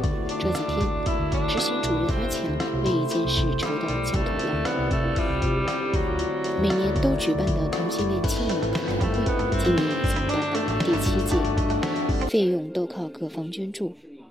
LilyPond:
<<
  \new Staff \with { instrumentName = "Tine electric piano" } { \time 4/4 \key d \mixolydian \tempo 4 = 117 <a e' fis' d''>8 <a e' fis' d''>8 <a e' fis' d''>8 <a e' fis' d''>8 <a e' fis' d''>8 <a e' fis' d''>8 <a e' fis' b'>8 <a e' fis' b'>8 | <a e' g' c''>8 <a e' g' c''>8 <a e' g' c''>8 <a e' g' c''>8 <a e' g' c''>8 <a e' g' c''>8 <a e' g' c''>8 <a e' g' d''>8 | <c' e' g' d''>8 <c' e' g' d''>8 <c' e' g' d''>8 <c' e' g' d''>8 <c' e' g' e''>8 <c' e' g' c''>8 <c' e' g' d''>8 <a e' fis' d''>8~ | <a e' fis' d''>8 <a e' fis' d''>8 <a e' fis' d''>8 <a e' fis' d''>8 <a e' fis' d''>8 <a e' fis' d''>8 <a e' fis' d''>8 <a e' fis' d''>8 |
<a c' e' b'>8 <a c' e' b'>8 <a c' e' b'>8 <a c' e' b'>8 <a c' e' b'>8 <a c' e' b'>8 <a c' e' g'>8 <a d' fis' d''>8~ | <a d' fis' d''>8 <a d' fis' d''>8 <a d' fis' d''>8 <a d' fis' d''>8 <a d' fis' d''>8 <a d' fis' e''>8 <a d' fis' e''>8 <c' e' g' d''>8 | }
  \new Staff \with { instrumentName = "Tine electric piano" } { \clef bass \time 4/4 \key d \mixolydian d4. r2 r8 | c4. r2 r8 | c4. r2 d8~ | d4 r2. |
g,4. r2 g,8~ | g,4 r2 r8 g,8 | }
  \new Staff \with { instrumentName = "Tenor saxophone" } { \time 4/4 \key d \mixolydian r8 d'4. e'8 d'4. | c'4 r2 g4 | a4 b8 a8 g4. fis8~ | fis2. r4 |
r4. a8 b8 c'4. | d'8 a2 r4. | }
  \new Staff \with { instrumentName = "Clean electric guitar" } { \time 4/4 \key d \mixolydian r1 | r1 | r1 | r1 |
r8 g16 a16 r16 b16 g16 r8 a16 r16 b16 c'16 r8 e'16 | d'16 r16 a16 r8 b16 fis16 r16 a16 r8 a16 b16 r8 c'16 | }
  \new Staff \with { instrumentName = "Fingered electric bass" } { \clef bass \time 4/4 \key d \mixolydian d,16 r8 e,16 r16 d,16 d8 r16 d,16 d8 r8 b,,8 | c,16 r8 d,16 r16 c,16 c8 r16 c,16 c8 r8 b,,8 | c,16 r8 d,16 r16 c,16 c8 r16 c,16 c8 r8 d,8~ | d,16 r8 e,16 r16 d,16 d8 r16 d,16 d8 r8 fis,,8 |
g,,16 r8 a,,16 r16 g,,16 g,8 r16 g,,16 g,8 r8 g,,8~ | g,,16 r8 a,,16 r16 g,,16 g,8 r16 g,,16 g,8 r8 g,,8 | }
  \new DrumStaff \with { instrumentName = "Drums" } \drummode { \time 4/4 <hh bd>8 hh8 <hh ss>8 <hh bd>8 <hh bd>8 <hh bd>8 <hh ss>8 hh8 | <hh bd>8 hh8 <hh ss>8 hh8 hh8 <hh bd>8 <hh ss>8 hh8 | <hh bd>8 hh8 <hh ss>8 <hh bd>8 <hh bd>8 <hh bd>8 <hh ss>8 <hh bd>8 | hh8 hh8 <hh ss>8 <hh bd>8 hh8 <hh bd>8 <hh ss>8 hh8 |
<cymc hh bd>16 hh16 hh16 hh16 <hh sn>16 hh16 <hh bd>16 hh16 <hh bd>16 hh16 <hh bd>16 hh16 <hh sn>16 hh16 <hho bd>16 hh16 | hh16 hh16 hh16 hh16 <hh sn>16 hh16 <hh bd>16 hh16 <hh bd>16 hh16 <hh bd>16 hh16 <hh sn>16 hh16 <hho bd>16 hh16 | }
>>